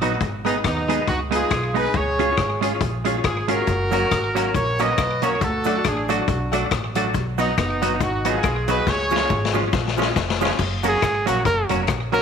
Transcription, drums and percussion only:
0.02 closed hi-hat
0.20 kick, closed hi-hat
0.46 closed hi-hat
0.64 kick, cross-stick, closed hi-hat
0.89 closed hi-hat
1.07 kick, closed hi-hat
1.32 closed hi-hat
1.50 kick, cross-stick, closed hi-hat
1.75 open hi-hat
1.94 kick, closed hi-hat
2.19 closed hi-hat
2.37 kick, cross-stick, closed hi-hat
2.62 closed hi-hat
2.81 kick, closed hi-hat
3.05 closed hi-hat
3.24 kick, cross-stick, closed hi-hat
3.48 closed hi-hat
3.67 kick, closed hi-hat, cabasa
3.92 closed hi-hat, cabasa
4.11 kick, cross-stick, closed hi-hat, cabasa
4.36 closed hi-hat, cabasa
4.54 kick, closed hi-hat, cabasa
4.79 closed hi-hat, cabasa
4.97 kick, cross-stick, closed hi-hat, cabasa
5.22 closed hi-hat, cabasa
5.41 kick, closed hi-hat, cabasa
5.64 closed hi-hat, cabasa
5.84 kick, cross-stick, closed hi-hat, cabasa
6.09 closed hi-hat, cabasa
6.28 kick, closed hi-hat, cabasa
6.53 closed hi-hat, cabasa
6.71 kick, cross-stick, closed hi-hat, cabasa
6.95 closed hi-hat, cabasa
7.14 kick, closed hi-hat, cabasa
7.38 closed hi-hat, cabasa
7.58 kick, cross-stick, closed hi-hat, cabasa
7.82 closed hi-hat, cabasa
8.00 kick, closed hi-hat, cabasa
8.25 closed hi-hat, cabasa
8.43 kick, cross-stick, closed hi-hat, cabasa
8.68 closed hi-hat, cabasa
8.87 kick, snare, cabasa
9.10 cabasa
9.16 snare
9.30 kick, cabasa
9.45 snare
9.54 cabasa
9.73 kick, snare, cabasa
9.88 snare
9.98 cabasa
10.02 snare
10.16 kick, snare, cabasa
10.30 snare
10.41 snare, cabasa
10.59 kick, crash, cabasa
10.84 closed hi-hat, cabasa
11.02 kick, cross-stick, closed hi-hat, cabasa
11.27 closed hi-hat, cabasa
11.45 kick, closed hi-hat, cabasa
11.69 closed hi-hat, cabasa
11.87 kick, cross-stick, closed hi-hat, cabasa
12.12 open hi-hat, cabasa

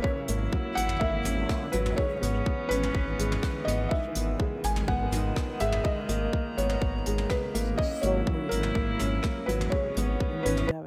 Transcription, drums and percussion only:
0.04 kick
0.28 closed hi-hat
0.53 kick
0.77 closed hi-hat
0.89 mid tom
1.01 kick
1.25 closed hi-hat, mid tom
1.49 kick, cross-stick
1.73 closed hi-hat
1.86 mid tom
1.98 kick
2.23 closed hi-hat
2.46 kick
2.71 closed hi-hat
2.83 mid tom
2.95 kick
3.19 closed hi-hat
3.32 mid tom
3.43 kick, cross-stick
3.68 closed hi-hat
3.91 kick
4.15 closed hi-hat
4.40 kick
4.64 closed hi-hat
4.76 mid tom
4.88 kick
5.12 closed hi-hat, mid tom
5.36 kick, cross-stick
5.60 closed hi-hat
5.72 mid tom
5.85 kick
6.09 closed hi-hat
6.33 kick
6.58 closed hi-hat
6.69 mid tom
6.82 kick
7.06 closed hi-hat
7.18 mid tom
7.30 kick, cross-stick
7.55 closed hi-hat
7.79 kick
8.03 closed hi-hat
8.27 kick
8.51 closed hi-hat
8.63 mid tom
8.75 kick
8.99 closed hi-hat, mid tom
9.23 kick, cross-stick
9.49 closed hi-hat
9.61 mid tom
9.72 kick
9.97 closed hi-hat
10.20 kick
10.46 closed hi-hat
10.57 mid tom

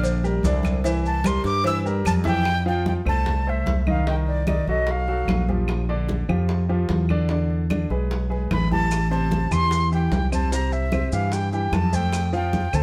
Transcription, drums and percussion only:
0.03 cowbell, high conga, maracas
0.23 high conga, maracas
0.43 cowbell, high conga, maracas
0.63 cowbell, high conga, claves, maracas
0.84 cowbell, maracas
1.04 high conga, maracas
1.24 cowbell, high conga, claves, maracas
1.44 cowbell, high conga, maracas
1.64 cowbell, high conga, maracas
1.85 high conga, maracas
2.05 cowbell, high conga, claves, maracas
2.24 cowbell, high bongo, high conga, maracas
2.45 high bongo, claves
2.66 high conga
2.86 high bongo, high conga
3.06 high conga, low conga, claves
3.26 high bongo, high conga, low conga
3.46 high conga
3.66 high bongo, low bongo, high conga
3.87 high conga, claves
4.07 high bongo, high conga
4.27 high conga
4.47 high bongo, high conga, claves
4.67 high bongo, high conga
4.87 high bongo, high conga
5.08 high bongo, high conga
5.28 high bongo, low bongo, high conga, claves
5.49 high bongo, high conga
5.68 high bongo, high conga, claves
5.89 high conga
6.09 high bongo, high conga
6.29 high conga, low conga, claves
6.49 high bongo, high conga
6.70 high conga
6.89 high bongo, low bongo, high conga
7.09 high conga, claves
7.29 high bongo, high conga
7.50 high conga
7.70 high bongo, high conga, claves
7.90 high bongo, high conga
8.11 high bongo, high conga
8.31 high bongo, high conga
8.51 high bongo, low bongo, high conga, claves
8.72 high bongo, high conga
8.91 high bongo, high conga, claves, maracas
9.12 high conga, maracas
9.31 high bongo, high conga, maracas
9.51 high conga, low conga, claves, maracas
9.71 high bongo, high conga, maracas
9.92 high conga, maracas
10.12 high bongo, low bongo, high conga, maracas
10.32 high conga, claves, maracas
10.52 high bongo, maracas
10.72 high conga, maracas
10.92 high bongo, high conga, claves, maracas
11.12 high bongo, high conga, maracas
11.32 high bongo, high conga, maracas
11.53 high bongo, high conga, maracas
11.73 high bongo, low bongo, high conga, claves, maracas
11.93 high bongo, high conga, maracas
12.13 high bongo, claves, maracas
12.33 high conga, maracas
12.53 high bongo, high conga, maracas
12.73 high conga, low conga, claves, maracas

